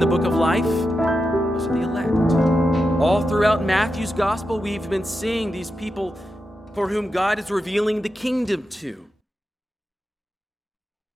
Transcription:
0.00 2.11 A1 soft
0.00 2.17 E2 soft
0.00 2.20 E3 soft
0.00 2.04 A3 soft
0.00 0.20 B3 soft
0.00 0.52 G4 soft
0.00 0.98 D5 medium
0.32 0.85 E4 soft
0.65 1.19 A4 soft
0.98 1.55 E4 soft
0.98 2.36 E5 soft
0.98 2.37 A5 soft
1.04 2.39 B5 soft
1.04 2.40 G6 soft
1.33 1.92 G4 soft
1.70 2.27 B3 soft
2.04 2.24 A3 soft
2.12 6.64 A1 soft
2.17 6.68 E2 soft
2.17 6.72 E3 soft
2.26 6.77 A3 soft
2.30 6.81 C4 soft
2.34 6.86 E4 soft
2.38 6.90 C5 soft

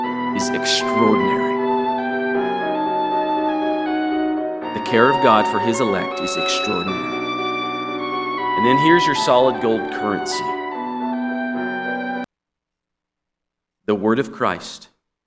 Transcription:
0.03 0.28 E1 medium
0.03 0.29 E2 medium
0.03 0.43 B5 medium
0.30 0.52 B3 soft
0.30 0.52 G4 soft
0.30 0.53 E5 medium
0.42 0.82 G5 medium
0.56 0.78 B3 soft
0.56 0.78 G4 soft
0.56 0.78 E5 medium
0.81 1.04 B3 medium
0.81 1.04 G4 medium
0.81 1.04 E5 medium
0.81 1.21 C6 loud
1.07 1.30 B3 medium
1.07 1.30 G4 soft
1.07 1.30 E5 medium
1.19 1.58 B5 medium
1.32 1.55 B3 soft
1.32 1.56 G4 soft
1.32 1.56 E5 medium
1.58 1.82 B3 medium
1.58 1.82 G4 soft
1.58 1.82 E5 medium
1.58 2.00 A5 medium
1.84 2.07 B3 medium
1.84 2.07 G4 medium
1.84 2.07 E5 medium
1.98 2.36 G5 medium
2.10 2.33 B3 soft
2.10 2.33 G4 soft
2.10 2.33 E5 medium
2.34 2.60 F#1 medium
2.34 2.60 F#2 medium
2.34 2.76 G#5 loud
2.61 2.83 D#4 medium
2.61 2.84 F#4 medium
2.61 2.84 D#5 medium
2.75 3.50 A5 medium
2.85 3.08 D#4 medium
2.85 3.08 F#4 medium
2.85 3.08 D#5 medium
3.11 3.33 D#4 medium
3.11 3.34 F#4 medium
3.11 3.34 D#5 medium
3.36 3.58 D#4 medium
3.36 3.58 F#4 soft
3.36 3.59 D#5 medium
3.48 3.87 G#5 medium
3.61 3.83 D#4 medium
3.61 3.83 F#4 medium
3.61 3.84 D#5 medium
3.86 4.09 D#4 soft
3.86 4.09 F#4 medium
3.86 4.09 D#5 medium
3.86 4.24 F#5 medium
4.11 4.34 D#4 medium
4.11 4.34 F#4 medium
4.11 4.34 D#5 medium
4.37 4.59 D#4 medium
4.37 4.59 F#4 medium
4.37 4.59 D#5 medium
4.61 4.86 A#1 medium
4.61 5.76 A#5 loud
4.87 5.09 C#4 medium
4.87 5.10 F#4 medium
4.87 5.09 F#5 medium
5.11 5.34 C#4 medium
5.11 5.34 F#4 soft
5.11 5.35 F#5 medium
5.36 5.59 C#4 medium
5.36 5.59 F#4 medium
5.36 5.59 F#5 medium
5.61 5.84 C#4 medium
5.61 5.84 F#4 medium
5.61 5.85 F#5 medium
5.74 6.12 C#6 loud
5.87 6.09 C#4 medium
5.87 6.09 F#4 medium
5.87 6.09 F#5 medium
6.11 6.34 C#4 medium
6.11 6.34 F#4 medium
6.11 6.34 F#5 medium
6.11 6.89 E6 loud
6.36 6.59 C#4 medium
6.36 6.59 F#4 medium
6.36 6.59 F#5 medium
6.62 6.84 C#4 medium
6.62 6.85 F#4 soft
6.62 6.85 F#5 medium
6.86 7.11 B1 medium
6.86 7.99 D6 loud
7.11 7.35 D4 medium
7.11 7.34 F#4 medium
7.11 7.35 F#5 medium
7.38 7.60 D4 medium
7.38 7.60 F#4 medium
7.38 7.61 F#5 medium
7.61 7.84 D4 medium
7.61 7.85 F#4 medium
7.61 7.85 F#5 medium
7.88 8.10 D4 medium
7.88 8.10 F#4 soft
7.88 8.10 F#5 medium
8.00 8.39 C#6 medium
8.12 8.35 D4 medium
8.12 8.36 F#4 medium
8.12 8.36 F#5 medium
8.38 8.61 D4 medium
8.38 8.62 F#4 medium
8.38 8.62 F#5 medium
8.38 9.16 B5 loud
8.64 8.87 D4 medium
8.64 8.88 F#4 medium
8.64 8.88 F#5 medium
8.90 9.14 D4 medium
8.90 9.14 F#4 soft
8.90 9.14 F#5 medium
9.15 9.42 D2 medium
9.15 9.56 A5 medium
9.43 9.66 D4 soft
9.43 9.67 F#4 medium
9.43 9.66 F#5 medium
9.54 9.94 G5 medium
9.68 9.91 D4 soft
9.68 9.92 F#4 soft
9.68 9.92 F#5 medium
9.92 10.18 D4 medium
9.92 10.18 F#4 medium
9.92 10.34 F#5 medium
9.92 10.19 F#5 medium
10.20 10.44 D4 soft
10.20 10.45 F#4 soft
10.20 10.45 F#5 soft
10.32 10.73 B5 medium
10.47 10.72 D4 medium
10.47 10.71 F#4 soft
10.47 10.72 F#5 medium
10.72 11.00 E2 medium
10.72 11.14 A5 medium
11.00 11.25 B3 medium
11.00 11.25 B4 medium
11.00 11.26 E5 medium
11.13 11.54 G5 medium
11.28 11.54 B3 soft
11.28 11.54 B4 soft
11.28 11.54 E5 soft
11.54 11.83 F#1 medium
11.54 11.84 F#2 medium
11.54 12.24 G5 medium
11.85 12.11 B3 soft
11.85 12.11 B4 soft
11.85 12.11 D5 medium
12.13 12.24 B3 soft
12.13 12.24 B4 soft
12.13 12.24 D5 soft

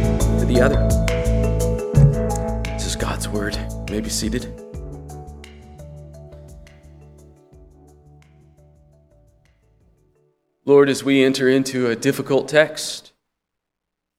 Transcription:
0.00 0.15 A1 medium
0.00 1.89 A3 medium
0.00 4.70 A3 medium
0.00 1.90 G#4 medium
0.00 1.92 B4 medium
0.00 1.93 E5 medium
0.00 low conga medium
0.00 shaker soft
0.20 0.68 A1 medium
0.20 0.36 C#5 medium
0.20 high conga medium
0.20 shaker medium
0.39 shaker soft
0.55 0.71 E5 medium
0.55 shaker soft
0.73 1.20 A1 medium
0.73 0.89 C#5 medium
0.90 kick loud
0.90 high conga medium
0.90 shaker medium
1.08 1.23 B4 medium
1.08 finger snap medium
1.08 shaker soft
1.25 1.72 A1 medium
1.25 shaker soft
1.43 1.52 A4 medium
1.43 shaker soft
1.60 1.76 B4 medium
1.60 shaker medium
1.79 1.87 G#4 medium
1.79 shaker soft
1.94 2.42 A1 medium
1.94 2.08 A3 medium
1.94 2.08 G#4 medium
1.94 2.11 G#4 medium
1.94 2.09 B4 medium
1.94 2.10 C#5 medium
1.94 kick loud
1.94 shaker soft
2.12 2.25 A3 medium
2.12 2.26 G#4 medium
2.12 2.26 B4 medium
2.12 2.27 E5 medium
2.12 shaker soft
2.26 4.68 A3 medium
2.26 4.70 G#5 medium
2.26 shaker medium
2.31 4.71 B4 medium
2.31 4.72 E5 medium
2.31 2.46 G#5 medium
2.48 2.94 A1 medium
2.48 shaker soft
2.65 finger snap medium
2.65 high conga medium
2.65 shaker soft
2.83 low conga medium
2.83 shaker soft
3.00 3.47 A1 medium
3.00 3.16 C#5 medium
3.00 high conga medium
3.00 shaker medium
3.18 shaker soft
3.35 3.51 E5 medium
3.35 shaker soft
3.53 3.99 A1 medium
3.53 3.68 C#5 medium
3.70 shaker medium
3.87 4.03 B4 medium
3.87 finger snap medium
3.87 kick medium
3.87 shaker soft
4.05 4.52 A1 medium
4.05 shaker soft
4.22 4.32 A4 medium
4.22 kick medium
4.22 high conga medium
4.22 shaker soft
4.40 4.56 B4 medium
4.40 shaker medium
4.58 4.67 G#4 medium
4.58 shaker soft
4.73 5.21 D2 medium
4.73 4.87 D3 medium
4.73 10.28 D3 medium
4.73 4.88 C#4 medium
4.73 10.28 E4 medium
4.73 10.28 F#4 medium
4.73 4.90 F#4 medium
4.73 4.88 F#4 medium
4.73 4.89 E5 medium
4.73 kick loud
4.73 shaker soft
4.91 5.04 D3 medium
4.91 5.05 C#4 medium
4.91 5.05 F#4 medium
4.91 shaker soft
4.95 5.06 F#5 medium
5.06 7.47 D3 medium
5.06 5.26 F#5 medium
5.06 shaker medium
5.11 7.50 F#4 medium
5.11 7.51 F#5 medium
5.27 5.73 D2 medium
5.27 shaker soft
5.44 finger snap medium
5.44 shaker soft
5.62 low conga medium
5.62 shaker soft
5.79 6.26 D2 medium
5.79 5.95 D5 medium
5.79 high conga medium
5.79 shaker medium
5.97 shaker soft
6.14 6.30 E5 medium
6.14 shaker soft
6.32 6.78 D2 medium
6.32 6.47 D5 medium
6.48 kick medium
6.48 high conga medium
6.48 shaker medium
6.67 6.82 C#5 medium
6.67 finger snap medium
6.67 shaker soft
6.83 7.31 D2 medium
6.83 shaker soft
7.01 7.10 A4 medium
7.01 shaker soft
7.18 7.35 C#5 medium
7.18 shaker medium
7.36 7.45 F#4 medium
7.36 shaker soft
7.52 8.00 D2 medium
7.52 7.66 D3 medium
7.52 7.67 C#4 medium
7.52 7.69 F#4 medium
7.52 7.67 F#4 medium
7.52 7.68 E5 medium
7.52 kick loud
7.52 shaker soft
7.70 7.83 D3 medium
7.70 7.84 C#4 medium
7.70 7.84 F#4 medium
7.70 7.85 F#5 medium
7.70 shaker soft
7.85 9.92 D3 medium
7.85 8.04 F#5 medium
7.85 shaker medium
7.90 9.95 F#4 medium
7.90 9.96 F#5 medium
8.06 8.52 D2 medium
8.06 shaker soft
8.22 finger snap medium
8.22 high conga medium
8.22 shaker soft
8.41 low conga medium
8.41 shaker soft
8.58 9.05 D2 medium
8.58 8.74 D5 medium
8.58 high conga soft
8.58 shaker medium
8.76 kick soft
8.76 shaker soft
8.92 9.09 E5 medium
8.92 shaker soft
9.10 9.57 A1 medium
9.10 9.26 D5 medium
9.10 shaker soft
9.27 kick medium
9.27 shaker medium
9.45 9.55 C#5 medium
9.45 finger snap medium
9.45 kick medium
9.45 shaker soft
9.62 10.09 A1 medium
9.62 9.72 A4 medium
9.62 shaker soft
9.80 9.96 F#4 medium
9.80 kick medium
9.80 high conga medium
9.80 shaker soft
9.95 10.27 D3 medium
9.95 10.14 F#4 medium
9.95 10.28 F#4 medium
9.95 shaker medium
10.15 10.31 A4 medium
10.15 shaker soft

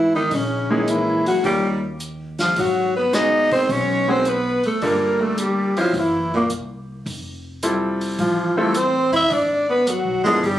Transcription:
0.00 0.28 G#2 medium
0.00 0.15 E3 medium
0.00 0.15 E4 medium
0.15 0.35 D#3 medium
0.15 0.36 D#4 medium
0.31 1.22 A#1 medium
0.31 0.73 C#3 medium
0.31 0.72 C#4 medium
0.31 kick soft
0.31 open hi-hat soft
0.70 0.93 D#3 medium
0.70 1.41 G#3 medium
0.70 1.41 A#3 medium
0.70 1.41 C#4 medium
0.70 0.92 D#4 medium
0.70 1.41 E4 medium
0.70 1.41 G#4 medium
0.88 1.27 E3 medium
0.88 1.27 E4 medium
0.88 closed hi-hat medium
1.26 1.43 F#3 medium
1.26 1.44 F#4 medium
1.26 muted upright bass stroke soft
1.26 open hi-hat soft
1.44 2.53 D#2 medium
1.44 1.81 G3 medium
1.44 1.79 A#3 medium
1.44 1.79 C#4 medium
1.44 1.79 D#4 soft
1.44 1.79 F4 medium
1.44 1.68 G4 medium
1.44 1.80 A#4 medium
1.44 kick soft
1.44 open hi-hat soft
2.00 closed hi-hat soft
2.39 2.60 F3 medium
2.39 2.61 F4 medium
2.39 snare soft
2.39 open hi-hat soft
2.56 3.65 G#1 medium
2.56 2.96 F#3 medium
2.56 2.96 F#4 medium
2.56 kick soft
2.56 open hi-hat soft
2.96 3.18 B3 medium
2.96 3.16 B4 medium
3.13 4.00 G#3 medium
3.13 4.01 B3 medium
3.13 4.01 D#4 medium
3.13 3.53 D#4 medium
3.13 4.01 F#4 medium
3.13 4.01 G#4 medium
3.13 3.52 D#5 loud
3.13 snare soft
3.13 closed hi-hat soft
3.51 3.72 C4 medium
3.51 3.73 C5 medium
3.51 kick medium
3.51 open hi-hat soft
3.69 4.60 B1 medium
3.69 4.11 C#4 medium
3.69 4.13 C#5 medium
3.69 kick soft
3.69 open hi-hat soft
4.08 4.24 G#3 medium
4.08 4.24 B3 medium
4.08 4.29 C4 medium
4.08 4.24 D#4 medium
4.08 4.24 F#4 medium
4.08 4.24 G#4 medium
4.08 4.31 C5 medium
4.25 4.65 B3 medium
4.25 closed hi-hat soft
4.29 4.66 B4 medium
4.64 4.85 A3 medium
4.64 4.86 A4 medium
4.64 muted upright bass stroke soft
4.64 open hi-hat soft
4.82 5.90 G1 medium
4.82 5.69 G3 medium
4.82 5.70 A#3 medium
4.82 5.23 A#3 medium
4.82 5.69 D4 medium
4.82 5.69 F4 medium
4.82 5.70 A4 medium
4.82 5.25 A#4 medium
4.82 kick soft
4.82 open hi-hat soft
5.21 5.40 A3 medium
5.21 5.43 A4 medium
5.38 5.76 G3 medium
5.38 closed hi-hat medium
5.42 5.79 G4 medium
5.77 5.97 F3 medium
5.77 5.93 F#3 medium
5.77 5.93 C4 medium
5.77 5.93 C#4 medium
5.77 5.93 E4 medium
5.77 6.01 F4 medium
5.77 5.93 C5 medium
5.77 open hi-hat soft
5.93 6.46 F#1 medium
5.93 6.33 E3 medium
5.93 kick soft
5.93 open hi-hat soft
6.00 6.36 E4 medium
6.34 6.50 A#2 medium
6.34 6.46 A#3 medium
6.50 7.03 C2 medium
6.50 closed hi-hat soft
7.06 8.15 F1 medium
7.06 kick soft
7.06 open hi-hat soft
7.63 8.50 G3 medium
7.63 8.50 C4 medium
7.63 8.50 E4 medium
7.63 8.50 F4 medium
7.63 8.51 A4 medium
7.63 closed hi-hat medium
8.01 open hi-hat soft
8.19 9.10 A1 medium
8.19 8.59 F3 medium
8.19 8.59 F4 medium
8.19 kick soft
8.19 open hi-hat soft
8.57 8.74 G3 medium
8.57 8.78 A3 medium
8.57 8.74 C4 medium
8.57 8.74 E4 medium
8.57 8.74 F4 medium
8.57 8.79 A4 medium
8.57 8.74 A4 medium
8.74 9.12 C4 medium
8.74 9.15 C5 medium
8.74 closed hi-hat medium
9.11 9.29 D#2 medium
9.11 9.32 E4 medium
9.11 open hi-hat soft
9.16 9.35 E5 loud
9.30 10.02 G#1 medium
9.30 9.69 D4 medium
9.30 9.70 D5 medium
9.30 kick soft
9.30 open hi-hat soft
9.69 9.89 B3 medium
9.69 9.92 B4 medium
9.87 10.23 F#3 medium
9.87 10.26 F#4 medium
9.87 closed hi-hat medium
10.04 10.23 B1 medium
10.24 10.42 F#1 medium
10.24 10.42 F3 medium
10.24 10.44 G#3 medium
10.24 10.42 B3 medium
10.24 10.42 D4 medium
10.24 10.42 E4 medium
10.24 10.47 G#4 medium
10.24 10.42 A4 medium
10.24 open hi-hat soft
10.43 10.59 G1 medium
10.43 10.59 G3 medium
10.43 10.59 G4 medium
10.43 kick soft
10.43 open hi-hat soft

